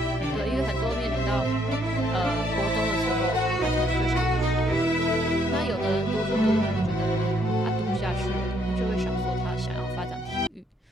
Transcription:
Already playing: double bass section B1, cello section E4, viola section G4 D5, violin section E5 G5
0.21 cello section D4, violin section D5
0.34 double bass section C2, cello section C4, viola section G4 C5, violin section C5 E5
0.62 cello section E4, violin section E5
0.75 cello section E4, violin section E5
0.87 double bass section B1, cello section D4, viola section G4 E5, violin section D5
1.15 cello section C4, violin section C5
1.43 double bass section A1, cello section C4, viola section A4, violin section C5
1.70 cello section D4, violin section D5
1.85 cello section E4, violin section E5
1.97 cello section C4, viola section A4 E5, violin section C5 A5
2.25 cello section D4, violin section D5
2.52 cello section E4, viola section C5 D5, violin section E5
2.81 viola section C5
3.06 viola section B4, violin section F#5
3.34 cello section F#4, viola section A4, violin section F#5
3.60 double bass section B1, cello section D#4, viola section F#4 B4, violin section D#5 F#5
3.88 cello section E4, violin section E5
4.16 cello section F#4, viola section F#4 A4, violin section F#5
4.42 cello section D#4, violin section D#5
4.70 double bass section E1, cello section E4, viola section G4 B4, violin section E5
4.98 viola section A4
5.23 viola section G4 B4, violin section E5
5.52 cello section B3, violin section B4
5.78 double bass section G1, cello section G3, viola section G4 B4, violin section G4 E5
6.06 cello section B3, violin section B4
6.34 cello section A3, violin section A4
6.61 cello section G3, violin section G4
6.76 cello section F#3, violin section F#4
6.88 double bass section A1, cello section E3, violin section E4 F#5, viola section F#4 C5
7.44 cello section A3, viola section F#4 C5, violin section A4 F#5
7.87 cello section G3, violin section G4
8.00 double bass section B1, cello section G3, viola section F#4 B4, violin section G4 D#5
8.58 cello section F#3, viola section F#4 B4, violin section F#4 D#5
8.87 violin section E5
9.15 violin section F#5
9.44 violin section E5
9.72 violin section D#5
10.01 violin section F#5
10.27 double bass section E2, viola section G3 B3, violin section E4 E5 G5

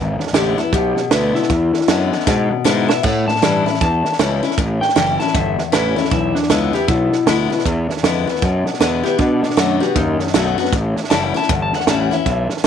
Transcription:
Already playing: picked electric bass G#1, steel-string acoustic guitar E2, clean electric guitar E5
0.18 muted picked electric bass stroke, snare
0.27 snare
0.33 picked electric bass A1, steel-string acoustic guitar D3 G#3 B3 E4, clean electric guitar G4, snare, hi-hat pedal
0.58 steel-string acoustic guitar B3 E4, clean electric guitar E4, muted picked electric bass stroke, snare
0.73 picked electric bass B1, steel-string acoustic guitar B2, clean electric guitar G4, kick, snare
0.96 muted picked electric bass stroke, snare
1.11 picked electric bass D2, steel-string acoustic guitar D3 G#3 B3 E4, clean electric guitar B4, snare, hi-hat pedal
1.35 clean electric guitar E4, muted picked electric bass stroke, snare
1.43 snare
1.50 picked electric bass E2, steel-string acoustic guitar E2, kick, snare
1.73 muted picked electric bass stroke, snare
1.81 snare
1.88 picked electric bass F#2, steel-string acoustic guitar D3 G#3 B3 E4, snare, hi-hat pedal
2.12 muted picked electric bass stroke, snare
2.20 snare
2.27 picked electric bass G#2, steel-string acoustic guitar B2, kick, snare
2.51 muted picked electric bass stroke
2.64 picked electric bass G#2, steel-string acoustic guitar D3 G#3 B3 E4, snare, hi-hat pedal
2.88 steel-string acoustic guitar B3 E4, clean electric guitar E5, muted picked electric bass stroke, snare
3.03 steel-string acoustic guitar A2, picked electric bass A2, clean electric guitar F#5, kick, snare, splash
3.28 clean electric guitar A5, muted picked electric bass stroke, snare
3.36 snare
3.42 picked electric bass G2, steel-string acoustic guitar E3 G3 C#4 E4, snare, hi-hat pedal
3.66 steel-string acoustic guitar C#4 E4, muted picked electric bass stroke, snare
3.74 snare
3.81 picked electric bass E2, steel-string acoustic guitar E2, clean electric guitar A5, kick, snare
4.05 muted picked electric bass stroke, snare
4.12 snare
4.19 picked electric bass C#2, steel-string acoustic guitar E3 G3 C#4 E4, snare, hi-hat pedal
4.43 steel-string acoustic guitar C#4 E4, muted picked electric bass stroke, snare
4.51 snare
4.58 picked electric bass A1, steel-string acoustic guitar A2, kick, snare
4.81 clean electric guitar G5, muted picked electric bass stroke, snare
4.89 snare
4.96 picked electric bass F#1, steel-string acoustic guitar E3 G3 C#4 E4, clean electric guitar G5, snare, hi-hat pedal
5.20 steel-string acoustic guitar C#4 E4, clean electric guitar A5, muted picked electric bass stroke, snare
5.27 snare
5.34 picked electric bass G1, steel-string acoustic guitar E2, clean electric guitar E5, kick, snare
5.58 muted picked electric bass stroke, snare
5.72 picked electric bass A1, steel-string acoustic guitar E3 G3 C#4 E4, clean electric guitar B4, snare, hi-hat pedal
5.96 steel-string acoustic guitar C#4 E4, clean electric guitar A4, muted picked electric bass stroke, snare
6.04 snare
6.11 picked electric bass B1, steel-string acoustic guitar E2, clean electric guitar E4, kick, snare
6.35 clean electric guitar D4, muted picked electric bass stroke, snare
6.43 snare
6.50 picked electric bass C#2, steel-string acoustic guitar D3 G#3 B3 E4, clean electric guitar E4, snare, hi-hat pedal
6.73 steel-string acoustic guitar B3 E4, clean electric guitar G4, muted picked electric bass stroke, snare
6.88 picked electric bass B1, steel-string acoustic guitar B2, clean electric guitar E4, kick, snare
7.12 muted picked electric bass stroke, snare
7.26 picked electric bass D2, steel-string acoustic guitar D3 G#3 B3 E4, snare, hi-hat pedal
7.50 steel-string acoustic guitar B3 E4, muted picked electric bass stroke, snare
7.59 snare
7.65 picked electric bass E2, steel-string acoustic guitar E2, kick, snare
7.89 muted picked electric bass stroke, snare
7.97 snare
8.03 picked electric bass F2, steel-string acoustic guitar D3 G#3 B3 E4, snare, hi-hat pedal
8.27 steel-string acoustic guitar B3 E4, muted picked electric bass stroke, snare
8.35 snare
8.42 picked electric bass F#2, steel-string acoustic guitar B2, kick, snare
8.66 muted picked electric bass stroke, snare
8.74 snare
8.80 picked electric bass E2, steel-string acoustic guitar D3 G#3 B3 E4, clean electric guitar B4, snare, hi-hat pedal
9.03 steel-string acoustic guitar B3 E4, clean electric guitar G4, muted picked electric bass stroke, snare
9.18 steel-string acoustic guitar B2, picked electric bass B2, clean electric guitar D4, kick, snare
9.42 clean electric guitar D4, muted picked electric bass stroke, snare
9.50 snare
9.57 picked electric bass F#2, steel-string acoustic guitar D#3 A3 B3 F#4, clean electric guitar D4, snare, hi-hat pedal
9.80 steel-string acoustic guitar B3 F#4, clean electric guitar G4, muted picked electric bass stroke, snare
9.96 picked electric bass D#2, steel-string acoustic guitar F#2, clean electric guitar D#4, kick, snare
10.19 muted picked electric bass stroke, snare
10.27 snare
10.34 picked electric bass B1, steel-string acoustic guitar D#3 A3 B3 F#4, snare, hi-hat pedal
10.58 steel-string acoustic guitar B3 F#4, muted picked electric bass stroke, snare
10.65 snare
10.72 picked electric bass A1, steel-string acoustic guitar A2, kick, snare
10.96 muted picked electric bass stroke, snare
11.04 snare
11.10 picked electric bass F#1, steel-string acoustic guitar E3 G3 C#4 E4, clean electric guitar A5, snare, hi-hat pedal
11.24 clean electric guitar F#5
11.34 steel-string acoustic guitar C#4 E4, clean electric guitar A5, muted picked electric bass stroke, snare
11.42 snare
11.49 picked electric bass G1, steel-string acoustic guitar E2, clean electric guitar F#5, kick, snare
11.62 clean electric guitar A5
11.73 clean electric guitar F#5, muted picked electric bass stroke, snare
11.80 snare
11.87 picked electric bass A1, steel-string acoustic guitar E3 G3 C#4 E4, clean electric guitar A5, snare, hi-hat pedal
12.01 clean electric guitar F#5
12.11 steel-string acoustic guitar C#4 E4, clean electric guitar E5, muted picked electric bass stroke, snare
12.26 picked electric bass B1, steel-string acoustic guitar E2, kick, snare
12.50 muted picked electric bass stroke, snare
12.57 snare

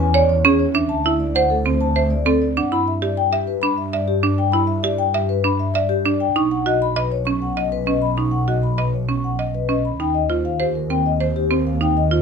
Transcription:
Already playing: double bass section E2
0.00 vibraphone G#5
0.14 marimba C#5, vibraphone D5
0.29 vibraphone C#5
0.45 marimba C#4, vibraphone G#4
0.59 vibraphone C#5
0.74 marimba D4, vibraphone E5
0.89 double bass section D2, vibraphone A5
1.04 marimba E4, vibraphone E5
1.20 vibraphone D5
1.35 marimba C5, vibraphone F#5
1.50 vibraphone A4
1.65 marimba C4, vibraphone C5
1.81 vibraphone A5
1.95 marimba C5, vibraphone E5
2.10 vibraphone D5
2.25 marimba C4, vibraphone A4
2.42 vibraphone D5
2.57 marimba D4, vibraphone F#5
2.72 double bass section G2, marimba E4, vibraphone B5
2.88 vibraphone E5
3.02 marimba G4, vibraphone D5
3.17 vibraphone G5
3.32 vibraphone G4, marimba E5
3.47 vibraphone B4
3.62 marimba D4, vibraphone B5
3.78 vibraphone E5
3.93 vibraphone D5, marimba E5
4.08 vibraphone G4
4.23 marimba D4, vibraphone D5
4.38 vibraphone G5
4.52 marimba E4, vibraphone B5
4.67 vibraphone E5
4.83 marimba G4, vibraphone D5
4.98 vibraphone G5
5.14 vibraphone G4, marimba E5
5.29 vibraphone B4
5.44 marimba D4, vibraphone B5
5.60 vibraphone E5
5.74 vibraphone D5, marimba E5
5.89 vibraphone G4
6.05 marimba D4, vibraphone D5
6.20 vibraphone G5
6.35 double bass section B1, marimba D#4, vibraphone C#6
6.51 vibraphone F#5
6.66 marimba F#4, vibraphone D#5
6.82 vibraphone B5
6.96 vibraphone B4, marimba D#5
7.12 vibraphone C#5
7.25 marimba C#4, vibraphone C#6
7.42 vibraphone F#5
7.57 vibraphone D#5, marimba D#5
7.72 vibraphone B4
7.86 marimba C#4, vibraphone D#5
8.02 vibraphone B5
8.17 marimba D#4, vibraphone C#6
8.31 vibraphone F#5
8.48 marimba F#4, vibraphone D#5
8.63 vibraphone B5
8.78 vibraphone B4, marimba D#5
8.94 vibraphone C#5
9.09 marimba C#4, vibraphone C#6
9.24 vibraphone F#5
9.39 marimba D#5, vibraphone D#5
9.55 vibraphone B4
9.69 marimba C#4, vibraphone D#5
9.85 vibraphone B5
9.99 double bass section D#2, marimba D#4, vibraphone G5
10.14 vibraphone D#5
10.29 marimba F4, vibraphone C5
10.45 vibraphone F5
10.60 vibraphone G4, marimba C5
10.75 vibraphone A#4
10.90 marimba C4, vibraphone G5
11.06 vibraphone D#5
11.20 marimba C5, vibraphone C5
11.36 vibraphone G4
11.51 marimba C4, vibraphone C5
11.67 vibraphone F5
11.81 marimba D#4, vibraphone G5
11.97 vibraphone D#5
12.11 marimba F4, vibraphone C5

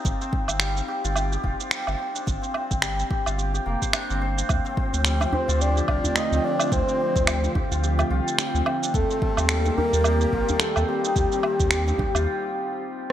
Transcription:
Already playing: santur G3 D#4 F4 G4
0.05 sub bass G1, santur C4, kick, shaker
0.21 santur C4, shaker
0.32 santur C4, kick
0.48 sub bass G1, santur C4, low woodblock, shaker
0.60 santur G3, finger snap, shaker
0.77 santur C4, shaker
0.88 santur G4
1.04 sub bass G1, santur F4, shaker
1.16 santur G4, low woodblock, shaker
1.32 santur G4, shaker
1.43 sub bass F1, santur F4, kick
1.59 santur C4, shaker
1.71 santur G3, finger snap, shaker
1.87 sub bass G1, santur C4, low woodblock, shaker
1.98 santur C4
2.15 santur D4, shaker
2.26 sub bass G1, santur C4, kick, shaker
2.42 santur C4, shaker
2.54 santur C4, low woodblock
2.70 sub bass G1, santur C4, kick, shaker
2.82 santur G3, finger snap, shaker
2.98 santur C4, shaker
3.10 santur G4, kick
3.26 sub bass G1, santur F4, low woodblock, shaker
3.38 santur G4, shaker
3.54 santur G4, shaker
3.66 sub bass F1, santur A#3
3.82 santur C5, kick, shaker
3.93 santur D4, finger snap, low woodblock, shaker
4.10 sub bass G1, santur C4, shaker
4.21 santur C5
4.37 santur C4, shaker
4.49 sub bass D2, analog synth pad D3 F3 A3 C4 F4, santur C4, kick, low woodblock, shaker
4.65 santur C4, shaker
4.77 santur C4, kick
4.93 sub bass D2, santur C4, shaker
5.05 santur G3, finger snap, shaker
5.20 santur C4, djembe slap, djembe tone, low woodblock, shaker
5.32 santur G4, soft synth lead C5, djembe bass
5.48 sub bass D2, santur F4, shaker
5.60 santur G4, soft synth lead D5, shaker
5.76 santur G4, shaker
5.88 sub bass C2, santur F4, soft synth lead D5, kick, low woodblock
6.04 santur C4, djembe bass, shaker
6.16 santur G3, soft synth lead D#5, finger snap, djembe slap, shaker
6.32 sub bass D2, santur C4, shaker
6.44 santur C4, soft synth lead D5
6.59 santur D4, low woodblock, shaker
6.72 sub bass D2, santur C4, soft synth lead C5, kick, shaker
6.88 santur C4, shaker
7.00 santur C4
7.16 sub bass D2, santur C4, kick, shaker
7.27 santur G3, finger snap, low woodblock, shaker
7.44 santur C4, djembe slap, djembe tone, shaker
7.55 santur G4, kick, djembe bass
7.71 sub bass D2, santur F4, shaker
7.83 santur G4, shaker
7.98 santur G4, djembe slap, low woodblock, shaker
8.10 sub bass C2, santur F4
8.27 santur C4, shaker
8.39 santur G3, finger snap, shaker
8.54 sub bass D2, santur C4, shaker
8.66 santur C4, djembe slap, low woodblock
8.82 santur D4, shaker
8.93 sub bass D#2, analog synth pad D#3 G3 A#3 G4 D5, santur C4, soft synth lead A4, kick, shaker
9.10 santur C4, shaker
9.22 santur C4, kick
9.37 sub bass D#2, santur C4, low woodblock, shaker
9.49 santur G3, finger snap, shaker
9.65 santur C4, djembe slap, djembe tone, shaker
9.77 santur G4, soft synth lead A#4, djembe bass
9.93 sub bass D#2, santur F4, shaker
10.04 santur G4, low woodblock, shaker
10.21 santur G4, shaker
10.33 sub bass A#1, santur F4, kick
10.48 santur C4, djembe bass, shaker
10.60 santur G3, soft synth lead A4, finger snap, djembe slap, shaker
10.76 sub bass D#2, santur C4, low woodblock, shaker
10.88 santur C4, soft synth lead G4
11.05 santur D#4, shaker
11.16 sub bass D#2, santur C4, kick, shaker
11.32 santur C4, shaker
11.43 santur C4, low woodblock
11.60 sub bass D#2, santur C4, kick, djembe tone, shaker
11.71 santur G3, finger snap, shaker
11.87 santur C4, djembe slap, djembe tone, shaker
11.98 santur G4, kick, djembe bass
12.15 sub bass D#2, santur F4, djembe tone, low woodblock, shaker

